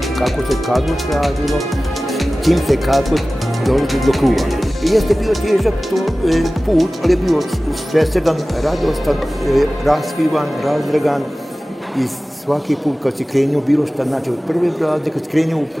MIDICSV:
0, 0, Header, 1, 7, 480
1, 0, Start_track
1, 0, Key_signature, -4, "minor"
1, 0, Tempo, 483871
1, 748, Time_signature, 4, 2, 24, 8
1, 13087, End_track
2, 0, Start_track
2, 0, Title_t, "Analog polysynth"
2, 0, Program_c, 0, 90
2, 28, Note_on_c, 0, 67, 101
2, 654, Note_off_c, 0, 67, 0
2, 748, Note_on_c, 0, 68, 113
2, 1374, Note_off_c, 0, 68, 0
2, 1468, Note_on_c, 0, 68, 107
2, 2334, Note_off_c, 0, 68, 0
2, 3868, Note_on_c, 0, 65, 100
2, 4494, Note_off_c, 0, 65, 0
2, 13087, End_track
3, 0, Start_track
3, 0, Title_t, "Synth arpeggio sound"
3, 0, Program_c, 1, 84
3, 28, Note_on_c, 1, 64, 102
3, 81, Note_off_c, 1, 64, 0
3, 150, Note_on_c, 1, 60, 79
3, 201, Note_off_c, 1, 60, 0
3, 268, Note_on_c, 1, 72, 106
3, 357, Note_off_c, 1, 72, 0
3, 391, Note_on_c, 1, 64, 77
3, 442, Note_off_c, 1, 64, 0
3, 508, Note_on_c, 1, 64, 101
3, 597, Note_off_c, 1, 64, 0
3, 630, Note_on_c, 1, 79, 77
3, 715, Note_off_c, 1, 79, 0
3, 748, Note_on_c, 1, 65, 85
3, 865, Note_off_c, 1, 65, 0
3, 871, Note_on_c, 1, 72, 101
3, 955, Note_off_c, 1, 72, 0
3, 988, Note_on_c, 1, 65, 105
3, 1041, Note_off_c, 1, 65, 0
3, 1111, Note_on_c, 1, 60, 78
3, 1162, Note_off_c, 1, 60, 0
3, 1228, Note_on_c, 1, 64, 86
3, 1344, Note_off_c, 1, 64, 0
3, 1350, Note_on_c, 1, 72, 81
3, 1462, Note_off_c, 1, 72, 0
3, 1467, Note_on_c, 1, 65, 105
3, 1556, Note_off_c, 1, 65, 0
3, 1591, Note_on_c, 1, 65, 81
3, 1642, Note_off_c, 1, 65, 0
3, 1708, Note_on_c, 1, 72, 86
3, 1797, Note_off_c, 1, 72, 0
3, 1831, Note_on_c, 1, 72, 102
3, 1915, Note_off_c, 1, 72, 0
3, 1948, Note_on_c, 1, 65, 104
3, 2001, Note_off_c, 1, 65, 0
3, 2071, Note_on_c, 1, 60, 81
3, 2121, Note_off_c, 1, 60, 0
3, 2188, Note_on_c, 1, 73, 102
3, 2277, Note_off_c, 1, 73, 0
3, 2311, Note_on_c, 1, 65, 80
3, 2361, Note_off_c, 1, 65, 0
3, 2428, Note_on_c, 1, 65, 103
3, 2517, Note_off_c, 1, 65, 0
3, 2551, Note_on_c, 1, 80, 75
3, 2635, Note_off_c, 1, 80, 0
3, 2668, Note_on_c, 1, 65, 88
3, 2785, Note_off_c, 1, 65, 0
3, 2791, Note_on_c, 1, 72, 101
3, 2875, Note_off_c, 1, 72, 0
3, 2908, Note_on_c, 1, 65, 102
3, 2961, Note_off_c, 1, 65, 0
3, 3031, Note_on_c, 1, 60, 76
3, 3081, Note_off_c, 1, 60, 0
3, 3147, Note_on_c, 1, 64, 85
3, 3264, Note_off_c, 1, 64, 0
3, 3271, Note_on_c, 1, 72, 82
3, 3382, Note_off_c, 1, 72, 0
3, 3388, Note_on_c, 1, 65, 104
3, 3477, Note_off_c, 1, 65, 0
3, 3510, Note_on_c, 1, 65, 78
3, 3561, Note_off_c, 1, 65, 0
3, 3627, Note_on_c, 1, 72, 81
3, 3717, Note_off_c, 1, 72, 0
3, 3750, Note_on_c, 1, 72, 103
3, 3835, Note_off_c, 1, 72, 0
3, 3868, Note_on_c, 1, 65, 102
3, 3921, Note_off_c, 1, 65, 0
3, 3991, Note_on_c, 1, 60, 75
3, 4041, Note_off_c, 1, 60, 0
3, 4107, Note_on_c, 1, 73, 104
3, 4197, Note_off_c, 1, 73, 0
3, 4230, Note_on_c, 1, 65, 78
3, 4281, Note_off_c, 1, 65, 0
3, 4348, Note_on_c, 1, 65, 103
3, 4437, Note_off_c, 1, 65, 0
3, 4471, Note_on_c, 1, 80, 77
3, 4555, Note_off_c, 1, 80, 0
3, 4588, Note_on_c, 1, 65, 82
3, 4704, Note_off_c, 1, 65, 0
3, 4710, Note_on_c, 1, 72, 103
3, 4795, Note_off_c, 1, 72, 0
3, 4827, Note_on_c, 1, 65, 101
3, 4881, Note_off_c, 1, 65, 0
3, 4950, Note_on_c, 1, 60, 77
3, 5001, Note_off_c, 1, 60, 0
3, 5067, Note_on_c, 1, 64, 83
3, 5184, Note_off_c, 1, 64, 0
3, 5190, Note_on_c, 1, 72, 76
3, 5302, Note_off_c, 1, 72, 0
3, 5307, Note_on_c, 1, 65, 101
3, 5396, Note_off_c, 1, 65, 0
3, 5430, Note_on_c, 1, 65, 77
3, 5481, Note_off_c, 1, 65, 0
3, 5547, Note_on_c, 1, 72, 80
3, 5636, Note_off_c, 1, 72, 0
3, 5670, Note_on_c, 1, 72, 99
3, 5755, Note_off_c, 1, 72, 0
3, 5787, Note_on_c, 1, 65, 98
3, 5841, Note_off_c, 1, 65, 0
3, 5910, Note_on_c, 1, 60, 77
3, 5961, Note_off_c, 1, 60, 0
3, 6027, Note_on_c, 1, 72, 104
3, 6116, Note_off_c, 1, 72, 0
3, 6150, Note_on_c, 1, 65, 77
3, 6201, Note_off_c, 1, 65, 0
3, 6267, Note_on_c, 1, 65, 101
3, 6356, Note_off_c, 1, 65, 0
3, 6390, Note_on_c, 1, 80, 77
3, 6475, Note_off_c, 1, 80, 0
3, 8428, Note_on_c, 1, 65, 91
3, 8651, Note_off_c, 1, 65, 0
3, 13087, End_track
4, 0, Start_track
4, 0, Title_t, "String section"
4, 0, Program_c, 2, 48
4, 0, Note_on_c, 2, 48, 80
4, 0, Note_on_c, 2, 60, 71
4, 0, Note_on_c, 2, 64, 74
4, 0, Note_on_c, 2, 67, 87
4, 729, Note_off_c, 2, 48, 0
4, 729, Note_off_c, 2, 60, 0
4, 729, Note_off_c, 2, 64, 0
4, 729, Note_off_c, 2, 67, 0
4, 749, Note_on_c, 2, 49, 80
4, 749, Note_on_c, 2, 61, 72
4, 749, Note_on_c, 2, 65, 72
4, 749, Note_on_c, 2, 68, 90
4, 2649, Note_off_c, 2, 49, 0
4, 2649, Note_off_c, 2, 61, 0
4, 2649, Note_off_c, 2, 68, 0
4, 2669, Note_on_c, 2, 58, 77
4, 2669, Note_on_c, 2, 61, 73
4, 4550, Note_off_c, 2, 65, 0
4, 4569, Note_off_c, 2, 58, 0
4, 4569, Note_off_c, 2, 61, 0
4, 4588, Note_on_c, 2, 56, 75
4, 4588, Note_on_c, 2, 60, 69
4, 4588, Note_on_c, 2, 65, 84
4, 6489, Note_off_c, 2, 56, 0
4, 6489, Note_off_c, 2, 60, 0
4, 6489, Note_off_c, 2, 65, 0
4, 6508, Note_on_c, 2, 48, 74
4, 6508, Note_on_c, 2, 60, 68
4, 6508, Note_on_c, 2, 64, 68
4, 6508, Note_on_c, 2, 67, 84
4, 8408, Note_off_c, 2, 48, 0
4, 8408, Note_off_c, 2, 60, 0
4, 8408, Note_off_c, 2, 64, 0
4, 8409, Note_off_c, 2, 67, 0
4, 8429, Note_on_c, 2, 53, 72
4, 8429, Note_on_c, 2, 65, 66
4, 8429, Note_on_c, 2, 68, 65
4, 8429, Note_on_c, 2, 72, 80
4, 11454, Note_off_c, 2, 53, 0
4, 11454, Note_off_c, 2, 65, 0
4, 11454, Note_off_c, 2, 68, 0
4, 11454, Note_off_c, 2, 72, 0
4, 13087, End_track
5, 0, Start_track
5, 0, Title_t, "Analog synth bass"
5, 0, Program_c, 3, 38
5, 0, Note_on_c, 3, 36, 104
5, 225, Note_off_c, 3, 36, 0
5, 268, Note_on_c, 3, 31, 93
5, 454, Note_off_c, 3, 31, 0
5, 508, Note_on_c, 3, 31, 90
5, 603, Note_off_c, 3, 31, 0
5, 748, Note_on_c, 3, 37, 101
5, 1066, Note_off_c, 3, 37, 0
5, 1111, Note_on_c, 3, 37, 100
5, 1425, Note_off_c, 3, 37, 0
5, 1468, Note_on_c, 3, 32, 87
5, 1562, Note_off_c, 3, 32, 0
5, 1831, Note_on_c, 3, 37, 100
5, 1921, Note_off_c, 3, 37, 0
5, 2188, Note_on_c, 3, 37, 103
5, 2374, Note_off_c, 3, 37, 0
5, 2428, Note_on_c, 3, 37, 101
5, 2614, Note_off_c, 3, 37, 0
5, 2668, Note_on_c, 3, 34, 102
5, 2986, Note_off_c, 3, 34, 0
5, 3030, Note_on_c, 3, 29, 86
5, 3121, Note_off_c, 3, 29, 0
5, 3388, Note_on_c, 3, 46, 92
5, 3706, Note_off_c, 3, 46, 0
5, 3750, Note_on_c, 3, 32, 87
5, 4065, Note_off_c, 3, 32, 0
5, 4108, Note_on_c, 3, 34, 96
5, 4294, Note_off_c, 3, 34, 0
5, 4348, Note_on_c, 3, 34, 86
5, 4534, Note_off_c, 3, 34, 0
5, 4588, Note_on_c, 3, 29, 100
5, 4906, Note_off_c, 3, 29, 0
5, 4951, Note_on_c, 3, 29, 98
5, 5265, Note_off_c, 3, 29, 0
5, 5308, Note_on_c, 3, 36, 87
5, 5403, Note_off_c, 3, 36, 0
5, 5671, Note_on_c, 3, 29, 99
5, 5761, Note_off_c, 3, 29, 0
5, 6028, Note_on_c, 3, 29, 100
5, 6214, Note_off_c, 3, 29, 0
5, 6268, Note_on_c, 3, 29, 97
5, 6454, Note_off_c, 3, 29, 0
5, 8428, Note_on_c, 3, 29, 96
5, 9828, Note_off_c, 3, 29, 0
5, 13087, End_track
6, 0, Start_track
6, 0, Title_t, "Shekere"
6, 34, Note_on_c, 9, 82, 98
6, 133, Note_off_c, 9, 82, 0
6, 144, Note_on_c, 9, 82, 53
6, 243, Note_off_c, 9, 82, 0
6, 270, Note_on_c, 9, 82, 42
6, 369, Note_off_c, 9, 82, 0
6, 502, Note_on_c, 9, 82, 84
6, 601, Note_off_c, 9, 82, 0
6, 628, Note_on_c, 9, 82, 55
6, 727, Note_off_c, 9, 82, 0
6, 751, Note_on_c, 9, 82, 38
6, 850, Note_off_c, 9, 82, 0
6, 984, Note_on_c, 9, 82, 98
6, 1084, Note_off_c, 9, 82, 0
6, 1113, Note_on_c, 9, 82, 53
6, 1212, Note_off_c, 9, 82, 0
6, 1228, Note_on_c, 9, 82, 39
6, 1328, Note_off_c, 9, 82, 0
6, 1466, Note_on_c, 9, 82, 85
6, 1565, Note_off_c, 9, 82, 0
6, 1592, Note_on_c, 9, 82, 52
6, 1692, Note_off_c, 9, 82, 0
6, 1709, Note_on_c, 9, 82, 38
6, 1808, Note_off_c, 9, 82, 0
6, 1940, Note_on_c, 9, 82, 90
6, 2039, Note_off_c, 9, 82, 0
6, 2068, Note_on_c, 9, 82, 56
6, 2168, Note_off_c, 9, 82, 0
6, 2430, Note_on_c, 9, 82, 96
6, 2530, Note_off_c, 9, 82, 0
6, 2548, Note_on_c, 9, 82, 51
6, 2647, Note_off_c, 9, 82, 0
6, 2672, Note_on_c, 9, 82, 38
6, 2771, Note_off_c, 9, 82, 0
6, 2913, Note_on_c, 9, 82, 97
6, 3012, Note_off_c, 9, 82, 0
6, 3033, Note_on_c, 9, 82, 49
6, 3132, Note_off_c, 9, 82, 0
6, 3141, Note_on_c, 9, 82, 41
6, 3240, Note_off_c, 9, 82, 0
6, 3387, Note_on_c, 9, 82, 90
6, 3486, Note_off_c, 9, 82, 0
6, 3513, Note_on_c, 9, 82, 49
6, 3613, Note_off_c, 9, 82, 0
6, 3621, Note_on_c, 9, 82, 40
6, 3721, Note_off_c, 9, 82, 0
6, 3866, Note_on_c, 9, 82, 87
6, 3965, Note_off_c, 9, 82, 0
6, 4001, Note_on_c, 9, 82, 49
6, 4100, Note_off_c, 9, 82, 0
6, 4115, Note_on_c, 9, 82, 39
6, 4214, Note_off_c, 9, 82, 0
6, 4353, Note_on_c, 9, 82, 102
6, 4452, Note_off_c, 9, 82, 0
6, 4471, Note_on_c, 9, 82, 50
6, 4570, Note_off_c, 9, 82, 0
6, 4592, Note_on_c, 9, 82, 41
6, 4691, Note_off_c, 9, 82, 0
6, 4829, Note_on_c, 9, 82, 85
6, 4928, Note_off_c, 9, 82, 0
6, 4948, Note_on_c, 9, 82, 50
6, 5048, Note_off_c, 9, 82, 0
6, 5064, Note_on_c, 9, 82, 40
6, 5163, Note_off_c, 9, 82, 0
6, 5308, Note_on_c, 9, 82, 98
6, 5407, Note_off_c, 9, 82, 0
6, 5429, Note_on_c, 9, 82, 56
6, 5528, Note_off_c, 9, 82, 0
6, 5548, Note_on_c, 9, 82, 39
6, 5647, Note_off_c, 9, 82, 0
6, 5786, Note_on_c, 9, 82, 97
6, 5886, Note_off_c, 9, 82, 0
6, 5912, Note_on_c, 9, 82, 52
6, 6011, Note_off_c, 9, 82, 0
6, 6029, Note_on_c, 9, 82, 42
6, 6128, Note_off_c, 9, 82, 0
6, 6268, Note_on_c, 9, 82, 84
6, 6368, Note_off_c, 9, 82, 0
6, 6395, Note_on_c, 9, 82, 53
6, 6494, Note_off_c, 9, 82, 0
6, 6514, Note_on_c, 9, 82, 37
6, 6613, Note_off_c, 9, 82, 0
6, 6739, Note_on_c, 9, 82, 98
6, 6838, Note_off_c, 9, 82, 0
6, 6874, Note_on_c, 9, 82, 58
6, 6973, Note_off_c, 9, 82, 0
6, 6981, Note_on_c, 9, 82, 41
6, 7080, Note_off_c, 9, 82, 0
6, 7219, Note_on_c, 9, 82, 91
6, 7318, Note_off_c, 9, 82, 0
6, 7347, Note_on_c, 9, 82, 51
6, 7446, Note_off_c, 9, 82, 0
6, 7464, Note_on_c, 9, 82, 43
6, 7563, Note_off_c, 9, 82, 0
6, 7710, Note_on_c, 9, 82, 93
6, 7809, Note_off_c, 9, 82, 0
6, 7825, Note_on_c, 9, 82, 55
6, 7924, Note_off_c, 9, 82, 0
6, 7945, Note_on_c, 9, 82, 38
6, 8044, Note_off_c, 9, 82, 0
6, 8193, Note_on_c, 9, 82, 98
6, 8293, Note_off_c, 9, 82, 0
6, 8312, Note_on_c, 9, 82, 55
6, 8411, Note_off_c, 9, 82, 0
6, 13087, End_track
7, 0, Start_track
7, 0, Title_t, "Drums"
7, 28, Note_on_c, 9, 39, 59
7, 28, Note_on_c, 9, 46, 104
7, 127, Note_off_c, 9, 39, 0
7, 127, Note_off_c, 9, 46, 0
7, 151, Note_on_c, 9, 42, 46
7, 250, Note_off_c, 9, 42, 0
7, 268, Note_on_c, 9, 36, 117
7, 268, Note_on_c, 9, 39, 116
7, 268, Note_on_c, 9, 42, 68
7, 367, Note_off_c, 9, 39, 0
7, 367, Note_off_c, 9, 42, 0
7, 368, Note_off_c, 9, 36, 0
7, 391, Note_on_c, 9, 42, 45
7, 490, Note_off_c, 9, 42, 0
7, 508, Note_on_c, 9, 46, 92
7, 607, Note_off_c, 9, 46, 0
7, 631, Note_on_c, 9, 42, 44
7, 730, Note_off_c, 9, 42, 0
7, 748, Note_on_c, 9, 36, 117
7, 748, Note_on_c, 9, 42, 70
7, 847, Note_off_c, 9, 42, 0
7, 848, Note_off_c, 9, 36, 0
7, 871, Note_on_c, 9, 42, 47
7, 970, Note_off_c, 9, 42, 0
7, 988, Note_on_c, 9, 46, 102
7, 1087, Note_off_c, 9, 46, 0
7, 1111, Note_on_c, 9, 42, 47
7, 1210, Note_off_c, 9, 42, 0
7, 1228, Note_on_c, 9, 36, 117
7, 1228, Note_on_c, 9, 39, 115
7, 1228, Note_on_c, 9, 42, 67
7, 1327, Note_off_c, 9, 39, 0
7, 1327, Note_off_c, 9, 42, 0
7, 1328, Note_off_c, 9, 36, 0
7, 1351, Note_on_c, 9, 42, 49
7, 1450, Note_off_c, 9, 42, 0
7, 1468, Note_on_c, 9, 46, 89
7, 1567, Note_off_c, 9, 46, 0
7, 1591, Note_on_c, 9, 42, 46
7, 1690, Note_off_c, 9, 42, 0
7, 1708, Note_on_c, 9, 36, 116
7, 1708, Note_on_c, 9, 42, 71
7, 1807, Note_off_c, 9, 42, 0
7, 1808, Note_off_c, 9, 36, 0
7, 1830, Note_on_c, 9, 42, 47
7, 1930, Note_off_c, 9, 42, 0
7, 1947, Note_on_c, 9, 46, 100
7, 2047, Note_off_c, 9, 46, 0
7, 2071, Note_on_c, 9, 42, 47
7, 2170, Note_off_c, 9, 42, 0
7, 2188, Note_on_c, 9, 36, 118
7, 2188, Note_on_c, 9, 39, 116
7, 2188, Note_on_c, 9, 42, 71
7, 2287, Note_off_c, 9, 39, 0
7, 2287, Note_off_c, 9, 42, 0
7, 2288, Note_off_c, 9, 36, 0
7, 2311, Note_on_c, 9, 42, 48
7, 2410, Note_off_c, 9, 42, 0
7, 2428, Note_on_c, 9, 46, 92
7, 2527, Note_off_c, 9, 46, 0
7, 2551, Note_on_c, 9, 42, 47
7, 2650, Note_off_c, 9, 42, 0
7, 2668, Note_on_c, 9, 36, 119
7, 2668, Note_on_c, 9, 42, 72
7, 2768, Note_off_c, 9, 36, 0
7, 2768, Note_off_c, 9, 42, 0
7, 2792, Note_on_c, 9, 42, 49
7, 2891, Note_off_c, 9, 42, 0
7, 2908, Note_on_c, 9, 46, 106
7, 3007, Note_off_c, 9, 46, 0
7, 3031, Note_on_c, 9, 42, 48
7, 3131, Note_off_c, 9, 42, 0
7, 3148, Note_on_c, 9, 36, 122
7, 3148, Note_on_c, 9, 39, 118
7, 3148, Note_on_c, 9, 42, 69
7, 3247, Note_off_c, 9, 39, 0
7, 3247, Note_off_c, 9, 42, 0
7, 3248, Note_off_c, 9, 36, 0
7, 3271, Note_on_c, 9, 42, 47
7, 3370, Note_off_c, 9, 42, 0
7, 3388, Note_on_c, 9, 46, 90
7, 3487, Note_off_c, 9, 46, 0
7, 3511, Note_on_c, 9, 42, 47
7, 3611, Note_off_c, 9, 42, 0
7, 3628, Note_on_c, 9, 36, 117
7, 3628, Note_on_c, 9, 42, 73
7, 3727, Note_off_c, 9, 36, 0
7, 3727, Note_off_c, 9, 42, 0
7, 3751, Note_on_c, 9, 42, 48
7, 3850, Note_off_c, 9, 42, 0
7, 3868, Note_on_c, 9, 39, 63
7, 3868, Note_on_c, 9, 46, 106
7, 3967, Note_off_c, 9, 39, 0
7, 3967, Note_off_c, 9, 46, 0
7, 3991, Note_on_c, 9, 42, 48
7, 4090, Note_off_c, 9, 42, 0
7, 4108, Note_on_c, 9, 36, 116
7, 4108, Note_on_c, 9, 39, 118
7, 4108, Note_on_c, 9, 42, 70
7, 4207, Note_off_c, 9, 36, 0
7, 4207, Note_off_c, 9, 39, 0
7, 4207, Note_off_c, 9, 42, 0
7, 4231, Note_on_c, 9, 42, 47
7, 4330, Note_off_c, 9, 42, 0
7, 4347, Note_on_c, 9, 46, 91
7, 4446, Note_off_c, 9, 46, 0
7, 4470, Note_on_c, 9, 42, 48
7, 4569, Note_off_c, 9, 42, 0
7, 4587, Note_on_c, 9, 49, 93
7, 4588, Note_on_c, 9, 36, 119
7, 4686, Note_off_c, 9, 49, 0
7, 4687, Note_off_c, 9, 36, 0
7, 4827, Note_on_c, 9, 46, 105
7, 4926, Note_off_c, 9, 46, 0
7, 5068, Note_on_c, 9, 36, 123
7, 5167, Note_off_c, 9, 36, 0
7, 5307, Note_on_c, 9, 46, 87
7, 5406, Note_off_c, 9, 46, 0
7, 5548, Note_on_c, 9, 36, 116
7, 5647, Note_off_c, 9, 36, 0
7, 5787, Note_on_c, 9, 46, 101
7, 5886, Note_off_c, 9, 46, 0
7, 6028, Note_on_c, 9, 36, 117
7, 6127, Note_off_c, 9, 36, 0
7, 6267, Note_on_c, 9, 46, 91
7, 6366, Note_off_c, 9, 46, 0
7, 6508, Note_on_c, 9, 36, 118
7, 6607, Note_off_c, 9, 36, 0
7, 6747, Note_on_c, 9, 46, 109
7, 6846, Note_off_c, 9, 46, 0
7, 6988, Note_on_c, 9, 36, 124
7, 7087, Note_off_c, 9, 36, 0
7, 7227, Note_on_c, 9, 46, 92
7, 7326, Note_off_c, 9, 46, 0
7, 7468, Note_on_c, 9, 36, 120
7, 7567, Note_off_c, 9, 36, 0
7, 7707, Note_on_c, 9, 46, 103
7, 7806, Note_off_c, 9, 46, 0
7, 7948, Note_on_c, 9, 36, 118
7, 8047, Note_off_c, 9, 36, 0
7, 8187, Note_on_c, 9, 46, 93
7, 8286, Note_off_c, 9, 46, 0
7, 8427, Note_on_c, 9, 49, 81
7, 8428, Note_on_c, 9, 36, 106
7, 8527, Note_off_c, 9, 36, 0
7, 8527, Note_off_c, 9, 49, 0
7, 9148, Note_on_c, 9, 37, 59
7, 9247, Note_off_c, 9, 37, 0
7, 13087, End_track
0, 0, End_of_file